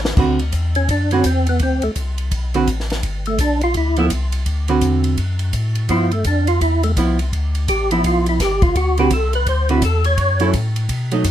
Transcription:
Already playing: A1
0.05 snare
0.17 D2 D3 C4 F#4 B4, kick, crash
0.39 ride
0.52 E2, kick, hi-hat pedal, ride
0.75 C#4, ride
0.89 F#2 D4, kick, ride
1.11 D3 C4 C#4 F#4 B4, ride
1.24 E2 C4, kick, hi-hat pedal, ride
1.46 B3, ride
1.59 D2 C4, kick, ride
1.82 D2 A3, ride
1.96 C2, kick, hi-hat pedal, ride
2.18 ride
2.31 B1, kick, ride
2.54 D3 C4 F#4 B4, ride
2.67 A1, kick, hi-hat pedal, ride
2.80 snare
2.90 snare, ride
3.03 G1, kick, ride
3.25 A3, ride
3.38 B1 D4, kick, hi-hat pedal, ride
3.61 F4, ride
3.74 D2 E4, kick, ride
3.96 F3 B3 E4 A4, ride
4.10 C2, kick, hi-hat pedal, ride
4.32 ride
4.46 D2, kick, ride
4.68 D3 C4 F#4 B4, ride
4.81 E2, kick, hi-hat pedal, ride
5.04 ride
5.17 F#2, kick, ride
5.39 ride
5.53 A2, kick, hi-hat pedal, ride
5.75 ride
5.89 G2 F3 B3 E4 F4, kick, ride
6.11 A3, ride
6.24 F2 D4, kick, hi-hat pedal, ride
6.47 F4, ride
6.61 E2 E4, kick, ride
6.83 A3, ride
6.96 C2 F3 B3 E4, kick, hi-hat pedal, ride
7.19 ride
7.33 D2, kick, ride
7.55 ride
7.68 A1 G4, kick, hi-hat pedal, ride
7.91 F3 B3 E4, ride
8.04 B1 F4, kick, ride
8.26 E4, ride
8.39 G1 G4, kick, snare, hi-hat pedal, ride
8.62 F4, kick, ride
8.75 D2 F#4, kick, ride
8.97 D3 C4 F#4 G4 B4, ride
9.10 C2 A4, kick, hi-hat pedal, ride
9.33 B4, ride
9.46 D2 C5, kick, ride
9.69 D3 C4 E4 F#4 B4, ride
9.82 E2 A4, kick, hi-hat pedal, ride
10.04 C#5, ride
10.17 F#2, kick, ride
10.40 F#3 C#4 E4 A4, ride
10.53 A2, kick, hi-hat pedal, ride
10.76 ride
10.89 B2, kick, ride
11.11 F#3 A3 D#4, ride
11.24 F#2, kick, hi-hat pedal, ride

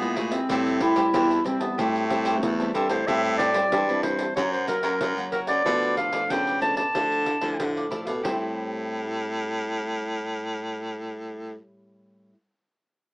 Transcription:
Already playing: A#2 B3
0.01 G#3 E4 G#4 B4 E5, pandeiro
0.16 A3 E4 G#4 B4 E5, pandeiro
0.31 C4 G#4 B4 E5, pandeiro
0.49 A2 G3 C4 E4 G4 C5 E5 A5, pandeiro
0.66 pandeiro
0.80 E4 G4 C5 E5 A5, pandeiro
0.96 G3 C4 E4 G4 C5 E5 A5, pandeiro
1.13 E2 E3 G4 C5 E5 A5, pandeiro
1.30 C5 E5 A5, pandeiro
1.44 G3 C4 E4, pandeiro
1.60 B3 C5 E5 A5, pandeiro
1.78 A2 A3 G4 C5 E5 A5, pandeiro
1.96 pandeiro
2.10 G3 C4 E4 G4 C5 E5 A5, pandeiro
2.25 G4 C5 E5 A5, pandeiro
2.43 E2 E3, pandeiro
2.60 G3 C4 E4 C5 E5 A5, pandeiro
2.74 G2 G4 A4 C5 E5 A5, pandeiro
2.89 A2 C5 E5 A5, pandeiro
3.07 A2 G3 C4 E4 G4 C5 E5 A5, pandeiro
3.25 pandeiro
3.38 G4 C5 D5 E5 A5, pandeiro
3.53 G3 C4 E4 G4 C5 E5 A5, pandeiro
3.72 G2 E3 G4 C5 E5 A5, pandeiro
3.89 G3 C4 E4 C5 E5 A5, pandeiro
4.03 C5, pandeiro
4.19 C5 E5 A5, pandeiro
4.35 F#2 F#3 A#3 C#4 F#4 A#4 C#5 F#5, pandeiro
4.53 C5, pandeiro
4.67 F#3 A#3 C#4 F#4 A#4 C#5 F#5, pandeiro
4.83 F#2 F#4 A#4 C#5 F#5, pandeiro
5.01 F#2 C#3, pandeiro
5.18 F#3 A#3 C#4 A#4 C#5 F#5, pandeiro
5.32 F#4 A#4 C#5 F#5, pandeiro
5.47 F#2 A#4 C#5 D5 F#5, pandeiro
5.65 B2 F3 A3 D4 F4 A4 B4 D5, pandeiro
5.83 pandeiro
5.97 F4 A4 B4 D5 F5, pandeiro
6.12 F3 A3 D4 F4 A4 B4 D5, pandeiro
6.29 B2 C#3 F4 A4 B4 D5 G5, pandeiro
6.47 A4 B4 D5, pandeiro
6.61 F3 A3 D4 A5, pandeiro
6.76 A4 B4 D5 A5, pandeiro
6.94 D3 F3 A3 A4 D5 F5, pandeiro
7.12 pandeiro
7.26 E4 A4 D5 F5, pandeiro
7.41 D3 F3 A3 E4 A4 D5 F5, pandeiro
7.59 A2 D3, pandeiro
7.76 A4 D5 F5, pandeiro
7.91 F3 A3 E4 A4 D5 F5, pandeiro
8.05 B2 A4 D5 F5, pandeiro
8.23 A2 G3 G4 C5 E5 A5, pandeiro
8.27 C4 E4

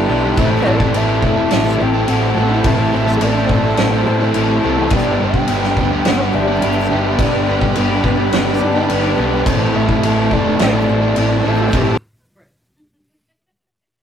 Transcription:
Already playing: G2 D3 D4 G4 B4 D5 B5
0.09 B1 G2 D3 G3 B3 D4 G4
0.23 G3 B3 D4 G4
0.37 A1 A2 E3 A3 C4 E4 G4 A4 C5 E5 A5, kick, crash
0.65 A1 E3 C4 E4 A4 D5
0.79 C4 E4 A4, kick
0.94 A1 A2 E3 C4 E4 A4 E5, crash
1.08 C4 E4 A4
1.22 E1 E3 A3 C4 E4 A4 E5, kick
1.37 C4 E4 A4
1.51 A1 G4, snare, crash
1.65 C4 E4 A4
1.79 A1 E3 C4 E4 A4 G5
1.94 C4 E4 A4
2.07 A1 A2 E3 C4 E4 A4 F#5, crash
2.36 A1 A2 E3 A3 C4 E4 A4
2.51 C4 E4 A4
2.64 A1 A2 E3 A3 C4 E4 A4 E5, kick, crash
2.93 A1 E3 C4 E4 A4
3.07 C4 E4 A4
3.21 A1 A2 E3 C4 E4 A4 D5, crash
3.35 C4 E4 A4
3.49 A1 E3 A3 C4 E4 A4, kick
3.64 C4 E4 A4
3.77 A1 G4 C5, snare, crash
3.92 C4 E4 A4
4.05 A2 E3 C4 E4 A4
4.21 C4 E4 A4
4.34 A1 A2 E3 C4 E4 A4, crash
4.63 C2 A2 E3 A3 C4 E4 A4
4.77 C4 E4 A4
4.90 G1 G2 D3 G3 B3 D4 G4 B4 D5 B5, kick, crash
4.94 D5
5.19 G1 G3 B3 D4 G4 G5
5.33 G3 B3 D4 G4, kick
5.48 G1 G2 D3 G3 B3 D4 G4, crash
5.62 G3 B3 D4 G4, snare
5.77 D2 G3 B3 D4 G4, kick
5.90 G3 B3 D4 G4
6.05 G1 G4 F#5, snare, crash
6.19 G3 B3 D4 G4
6.33 G1 G3 B3 D4 G4 E5
6.48 G3 B3 D4 G4
6.62 G1 G2 D3 G3 B3 D4 G4, crash
6.90 G1 G2 D3 G3 B3 D4 G4
7.04 G3 B3 D4 G4
7.19 G1 G2 D3 G3 B3 D4 G4 D5, kick, crash
7.47 G1 G3 B3 D4 G4
7.61 G3 B3 D4 G4, kick
7.75 G1 G2 D3 G3 B3 D4 G4, crash
7.89 G3 B3 D4 G4
8.04 G1 G3 B3 D4 G4, kick
8.17 G3 B3 D4 G4
8.32 G1 G4, snare, crash
8.46 G3 B3 D4 G4
8.60 G2 G3 B3 D4 G4
8.74 G3 B3 D4 G4
8.89 G1 G2 D3 G3 B3 D4 G4 B4, crash
9.17 B1 G2 D3 G3 B3 D4 G4
9.32 G3 B3 D4 G4
9.46 A1 A2 E3 A3 C4 E4 A4 C5 E5 A5, kick, crash
9.75 A1 E3 C4 E4 A4 E5
9.88 C4 E4 A4, kick
10.02 A1 A2 E3 C4 E4 A4, crash
10.16 C4 E4 A4
10.31 E1 E3 A3 C4 E4 A4 D5, kick
10.45 C4 E4 A4
10.59 A1 G4 D5, snare, crash
10.73 C4 E4 A4
10.88 A1 E3 C4 E4 A4
11.02 C4 E4 A4
11.16 A1 A2 E3 C4 E4 A4, crash
11.44 A1 A2 E3 A3 C4 E4 A4 C5
11.59 C4 E4 A4
11.73 A1 A2 E3 A3 C4 E4 G4 A4 F#5, kick, crash

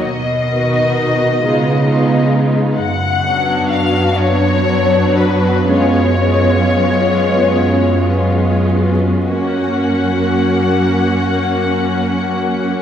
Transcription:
0.03 B2 D#5
0.50 D#3 B3 D#4 F#4
1.40 C#3 G#3 B3 D#4 F4
1.84 G#3 B3 D#4 F4
2.77 F#2 F#5
3.22 F#3 B3 D4 F#4
3.70 F5
4.16 F#2 C#5
4.65 F#3 B3 D4 F#4
5.16 B4
5.66 F#2 G#3 B3 C#4 F4 C#5
6.20 G#3 B3 C#4 F4
7.38 F#2
8.00 G#3 B3 C#4 F4
9.29 F#2 A#3 C#4 F#4 F#5

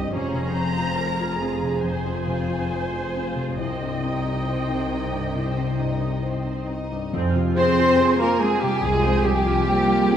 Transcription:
Already playing: C2 G2 C3 G3 C4 G4 C5 D#5
0.12 F1 F2 F3 C#4 G#4 C5 A#5
0.34 C3 C4
0.55 C4 F4 G#4 C5
0.77 F4 C5
0.97 F4 G#4 A#4 C5
1.20 F4 C5
1.38 C4 F4 G#4
1.62 C3 C4
1.82 F2 F3 G#4 C5 G#5
2.05 C4 F4
2.25 C3 C4 F4 G#4 C5
2.48 F4 C5
2.70 F4 G#4 C5
2.92 F4 C5
3.14 C4 F4 G#4
3.36 C3 C4
3.57 C2 C3 C4 C5 D#5 G5
3.80 G2 G3
4.02 C4 D#4 D#5
4.24 D#4
4.46 C4 C5
4.69 D#4
4.91 C4 D#4 D#5
5.12 G2 G3
5.35 C2 C3 C4 C5
5.57 C4
5.79 G2 G3 D#4 D#5
6.01 D#4
6.23 C4 C5
6.45 D#4
6.68 C4 D#4 D#5
6.91 G2 G3
7.13 F2 F3 C4 G#5
7.35 C3 C4 F4
7.55 C4 F4 G#4 C5 C6
7.77 F4 C5
7.99 F4 G#4 C5
8.19 A#3 F4 A#4 A#5
8.39 G#3 C4 F4 G#4 G#5
8.60 C3 G3 C4 F4 G4 G5
8.82 C2 F2 F3 G#3 G#4 G#5
9.04 C4 F4 C5
9.23 C3 G3 C4 G4 G#4 G5
9.45 F4 C5
9.66 A#3 C4 F4 C5
9.87 F4
10.08 C4 F4 G#4

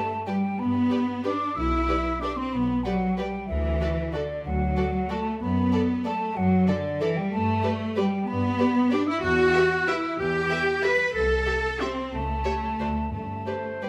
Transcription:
Already playing: A3 A5
0.26 G3 G4 B4 D5 G5
0.58 G2 B3 B5
0.90 G4 B4 D5
1.24 D4 G4 B4 D5 D6
1.56 B1 E4 E6
1.88 G4 B4 D5
2.21 D4 G4 B4 D5 D6
2.37 C4 C6
2.52 B1 B3 B5
2.84 F#3 G4 B4 D5 F#5
3.18 G3 G4 B4 D5 G5
3.48 D2 E3 E5
3.81 F#4 A4 D5
4.13 D3 F#4 A4 D5
4.45 D2 F#3 F#5
4.76 F#4 A4 D5
5.09 A3 F#4 A4 D5 A5
5.41 F#2 B3 B5
5.72 A4 D5
6.05 A3 A4 D5 A5
6.36 F#2 F#3 F#5
6.67 D3 A4 D5
7.00 E3 A4 D5 E5
7.15 G3 G5
7.31 G2 A3 A5
7.63 G4 B4 D5
7.96 G3 G4 B4 D5 G5
8.27 G2 B3 B5
8.59 G4 B4 D5
8.90 D4 G4 B4 D5 D6
9.07 E4 E6
9.22 E2 F#4 F#6
9.54 G4 B4 E5
9.87 E4 G4 B4 E5 E6
10.19 E2 G4 G6
10.50 G4 B4 E5
10.83 G4 B4 E5 B6
11.15 C2 A4 A6
11.46 G4 A4 E5
11.80 C4 G4 A4 E5 C6
12.12 C#2 A3 A5
12.44 G4 C#5 E5
12.79 D2 F#4 C5 D5
13.12 G2 A3 A5
13.46 G4 B4 C5 D5
13.81 G3 G4 B4 D5 G5

